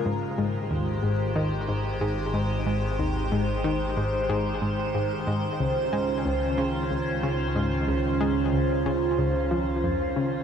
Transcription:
<<
  \new Staff \with { instrumentName = "Ambient pad" } { \time 4/4 \key aes \major \tempo 4 = 92 << { <ees c''>1~ | <ees c''>1~ | <ees c''>1~ | <ees c''>1 | } \\ { <aes g'>1~ | <aes g'>1 | <des' f'>1~ | <des' f'>1 | } >> }
  \new Staff \with { instrumentName = "Synth arpeggio sound" } { \clef bass \time 4/4 \key aes \major aes,16 r16 aes,16 r16 ees,16 r16 aes,16 r16 ees16 r16 aes,8 aes,16 r16 aes,16 r16 | aes,16 r16 ees,16 r16 aes,16 r16 ees16 r16 aes,8 aes,16 r16 aes,16 r16 aes,16 r16 | aes,16 r16 des,16 r16 aes16 r16 des,8 des16 r16 des,16 r16 des16 r16 aes,16 r16 | des,16 r16 aes16 r16 des,8 des16 r16 des,16 r16 f16 r16 f,8 des16 r16 | }
  \new Staff \with { instrumentName = "Analog synth bass" } { \clef bass \time 4/4 \key aes \major aes,,1~ | aes,,1 | des,1~ | des,1 | }
>>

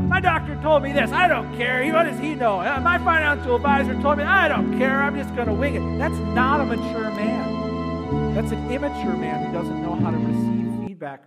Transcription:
<<
  \new Staff \with { instrumentName = "Violin section" } { \time 3/4 \key d \lydian \tempo 4 = 66 b''2.~ | b''2. | c'''2. | b''2 bes''4 | }
  \new Staff \with { instrumentName = "Violin section" } { \time 3/4 \key d \lydian fis''2.~ | fis''2. | e''2. | fis''2 d''4 | }
  \new Staff \with { instrumentName = "Viola section" } { \time 3/4 \key d \lydian a'2. | gis'2. | a'2.~ | a'2 aes'4 | }
  \new Staff \with { instrumentName = "French horn section" } { \time 3/4 \key d \lydian r2. | r2. | r2. | r4. ees'8 f'8. aes'16 | }
  \new Staff \with { instrumentName = "Felt piano" } { \time 3/4 \key d \lydian d,4 <a b fis'>4 <a b fis'>4 | e,4 <gis b fis'>4 <gis b fis'>4 | e,4 <a c' e'>4 <a c' e'>4 | d,4 <a b fis'>4 <bes,, aes bes d'>4 | }
  \new Staff \with { instrumentName = "Cello section" } { \clef bass \time 3/4 \key d \lydian d,2. | e,2.~ | e,2. | d,2 bes,4 | }
>>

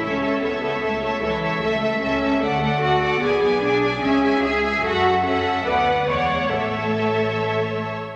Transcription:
<<
  \new Staff \with { instrumentName = "Violin section" } { \time 4/4 \key a \major \tempo 4 = 148 e''8 e''8 e''8 e''8 e''8 e''8 e''8 e''8 | e''8 e''8 e''8 e''8 fis''8 fis''8 fis''8 fis''8 | gis''8 gis''8 gis''8 gis''8 gis''8 gis''8 gis''8 gis''8 | fis''4 fis''4 fis''4 fis''4 |
e''2.~ e''8 r8 | }
  \new Staff \with { instrumentName = "Violin section" } { \time 4/4 \key a \major cis''8 cis''8 cis''8 cis''8 cis''8 cis''8 cis''8 cis''8 | e''8 e''8 e''8 e''8 d''8 d''8 d''8 d''8 | d''8 d''8 d''8 d''8 e''8 e''8 e''8 e''8 | e''4 e''4 d''4 d''4 |
cis''2.~ cis''8 r8 | }
  \new Staff \with { instrumentName = "Viola section" } { \time 4/4 \key a \major a'8 a'8 a'8 a'8 a'8 a'8 a'8 a'8 | a'8 a'8 a'8 a'8 a'8 a'8 a'8 a'8 | gis'8 gis'8 gis'8 gis'8 gis'8 gis'8 gis'8 gis'8 | a'4 a'4 b'4 cis''4 |
a'2.~ a'8 r8 | }
  \new Staff \with { instrumentName = "Cello section" } { \time 4/4 \key a \major cis'4 b4 a4 e4 | a4 cis'4 a4 fis'4 | b4 d'4 cis'4 gis'4 | fis'4 cis'4 b4 gis4 |
a2. r4 | }
  \new Staff \with { instrumentName = "Double bass section" } { \clef bass \time 4/4 \key a \major cis,4 cis,4 cis,4 cis,4 | cis,4 cis,4 d,4 d,4 | b,,4 b,,4 cis,4 cis,4 | fis,2 d,4 e,4 |
a,,2.~ a,,8 r8 | }
>>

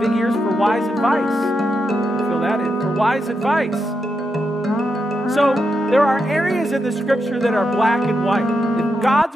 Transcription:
<<
  \new Staff \with { instrumentName = "Duduk" } { \time 6/8 \key gis \minor \tempo 4. = 65 ais8 dis'4 cis'4. | b2 r4 | gis4. b4 cis'8 | dis'4 r2 |
b4. ais4 gis8 | }
  \new Staff \with { instrumentName = "Kalimba" } { \time 6/8 \key gis \minor << { ais8 fis'16 ais16 ais'8 ais16 ais'16 ais16 fis'8 ais16 | gis'16 b16 gis'8 b16 gis'16 b16 gis'8 b16 gis'16 b16 | b8 gis'16 b16 gis'8 b16 gis'16 b16 gis'8 b16 | gis'16 b16 gis'8 b16 gis'16 b16 gis'8 b16 b'16 b16 |
b8 gis'16 b16 gis'8 b16 gis'16 b16 gis'8 b16 | } \\ { gis4. r4 gis8 | gis4. dis4 gis8 | gis4 dis16 r16 gis4. | gis4 dis16 r16 gis4. |
gis4 dis16 r16 gis4. | } >> }
>>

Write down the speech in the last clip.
big ears for wise advice. You can fill that in for wise advice. So there are areas in the scripture that are black and white. If God's